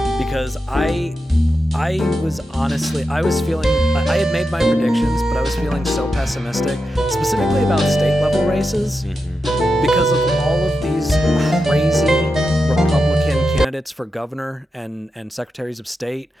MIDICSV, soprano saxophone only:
0, 0, Header, 1, 2, 480
1, 0, Start_track
1, 0, Tempo, 413793
1, 65, Time_signature, 3, 2, 24, 8
1, 15829, End_track
2, 0, Start_track
2, 0, Title_t, "Soprano saxophone"
2, 0, Program_c, 0, 64
2, 0, Note_on_c, 0, 67, 75
2, 509, Note_off_c, 0, 67, 0
2, 4226, Note_on_c, 0, 72, 92
2, 4714, Note_on_c, 0, 74, 84
2, 4731, Note_off_c, 0, 72, 0
2, 5192, Note_off_c, 0, 74, 0
2, 5339, Note_on_c, 0, 72, 80
2, 5486, Note_off_c, 0, 72, 0
2, 5669, Note_on_c, 0, 70, 73
2, 6741, Note_off_c, 0, 70, 0
2, 8093, Note_on_c, 0, 71, 73
2, 8255, Note_on_c, 0, 69, 79
2, 8273, Note_off_c, 0, 71, 0
2, 8582, Note_on_c, 0, 67, 78
2, 8599, Note_off_c, 0, 69, 0
2, 9046, Note_off_c, 0, 67, 0
2, 9066, Note_on_c, 0, 74, 83
2, 9962, Note_off_c, 0, 74, 0
2, 10984, Note_on_c, 0, 71, 73
2, 11116, Note_off_c, 0, 71, 0
2, 11146, Note_on_c, 0, 69, 88
2, 11429, Note_off_c, 0, 69, 0
2, 11466, Note_on_c, 0, 71, 93
2, 11944, Note_on_c, 0, 74, 82
2, 11961, Note_off_c, 0, 71, 0
2, 12565, Note_off_c, 0, 74, 0
2, 12903, Note_on_c, 0, 75, 86
2, 13335, Note_off_c, 0, 75, 0
2, 13368, Note_on_c, 0, 77, 75
2, 13435, Note_off_c, 0, 77, 0
2, 13526, Note_on_c, 0, 74, 86
2, 13965, Note_off_c, 0, 74, 0
2, 14017, Note_on_c, 0, 72, 83
2, 14156, Note_off_c, 0, 72, 0
2, 14338, Note_on_c, 0, 75, 92
2, 14772, Note_off_c, 0, 75, 0
2, 14821, Note_on_c, 0, 77, 78
2, 14886, Note_off_c, 0, 77, 0
2, 14985, Note_on_c, 0, 74, 82
2, 15454, Note_on_c, 0, 72, 84
2, 15471, Note_off_c, 0, 74, 0
2, 15764, Note_off_c, 0, 72, 0
2, 15776, Note_on_c, 0, 72, 91
2, 15829, Note_off_c, 0, 72, 0
2, 15829, End_track
0, 0, End_of_file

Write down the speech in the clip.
because I I was honestly I was feeling I had made my predictions, but I was feeling so pessimistic, specifically about state level races Mm-hmm. because of all of these crazy Republican candidates for governor and and secretaries of state